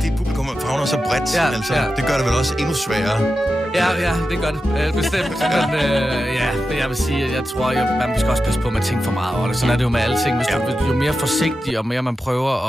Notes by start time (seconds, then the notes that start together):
Already playing: A1 C#3 E3 G3 A3 C#4 E4 G4 A4
0.25 C#3 E3 G3 A3 C#4 E4 G4 A4
0.53 D2 D3 F#3 A3 C#4 F#4 A4
0.73 C#5
0.83 D3 F#3 A3 C#4 F#4 A4 D5
1.02 F#5
1.12 A1 D3 F#3 A3 C#4 F#4 A4
1.41 D3 F#3 A3 C#4 F#4 A4
1.62 G5
1.70 G1 D3 F3 B3 D4 G4
1.75 G5
1.91 F5
2.01 D3 F3 B3 D4 G4 E5
2.19 D5
2.29 D2 D3 F3 B3 D4 G4 B4
2.48 A4
2.58 D3 F3 B3 D4 G4
2.88 A1 C#3 E3 G#3 A3 C#4 E4 G#4 A4
3.07 B4
3.18 C#3 E3 G#3 A3 C#4 E4 G#4 A4 C#5
3.36 C#5
3.46 E2 C#3 E3 G#3 A3 C#4 E4 G#4 A4
3.65 A4
3.76 C#3 E3 G#3 A3 C#4 E4 G#4 A4
3.95 B4
4.05 G#1 D3 F#3 B3 F#4 G#4 A4
4.35 D3 F#3 B3 E4 F#4 G#4
4.52 F#4
4.62 C#2 C#3 G#3 B3 F4 G#4
4.92 C#3 G#3 B3 F4 G#4
5.17 F#4
5.22 F#1 C#3 E3 F#3 A3 C#4 E4 F#4 A4
5.39 A3 C#4 F#4 F#5
5.51 C#3 E3 F#3 A3 C#4 E4 F#4 A4
5.68 E5
5.81 C#2 C#3 E3 F#3 A3 C#4 E4 F#4 A4 C#5
6.10 C#3 E3 F#3 A3 C#4 E4 F#4 A4
6.28 B4
6.38 E1 E3 G3 B3 D4 E4 G4 B4
6.55 B3 D4 G4
6.68 E3 G3 B3 D4 E4 F#4 G4 B4
6.98 D#2 D#3 A#3 C#4 F4 G4 A#4
7.27 D#3 A#3 C#4 G4 A#4
7.57 D2 D3 F#3 A3 B3 D4 F#4 A4 B4
7.74 A3 D4 F#4 B4 F#5
7.87 D3 F#3 A3 B3 D4 F#4 A4 B4
8.05 E5
8.16 A1 D3 F#3 A3 B3 D4 F#4 A4 B4 C#5
8.46 D3 F#3 A3 B3 D4 F#4 A4 B4
8.65 B4
8.74 F#2 C#3 E3 F#3 A3 C#4 E4 F#4 G#4 A4 B4
8.92 A3 C#4 F#4
9.03 C#3 E3 F#3 A3 C#4 E4 F#4 A4
9.32 B1 B2 F#3 A3 D#4 F#4 A4 B4
9.62 B2 F#3 A3 D#4 F#4 B4
9.92 E2 E3 G#3 B3 D#4 G#4
10.09 B3 D#4 G#4 F#5
10.21 E3 G#3 B3 D#4 G#4
10.40 E5
10.51 F#2 E3 G#3 B3 D#4 G#4 C#5
10.79 E2 E3 G#3 B3 D#4 G#4 B4
10.98 B4
11.08 D#2 D#3 F#3 C#4 D#4 A4 B4
11.26 C#4 D#4 A4
11.39 D#3 F#3 C#4 D#4 A4
11.67 G#1 D#3 F#3 A#4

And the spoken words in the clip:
Dit publikum fagner så bredt. Ja, altså, ja. Det gør det vel også endnu sværere. Ja, ja, det gør det øh, bestemt. men øh, ja, jeg vil sige, at jeg tror, jeg, man skal også passe på med at tænke for meget over det. Sådan ja. er det jo med alting. Hvis ja. du, jo mere forsigtig og mere man prøver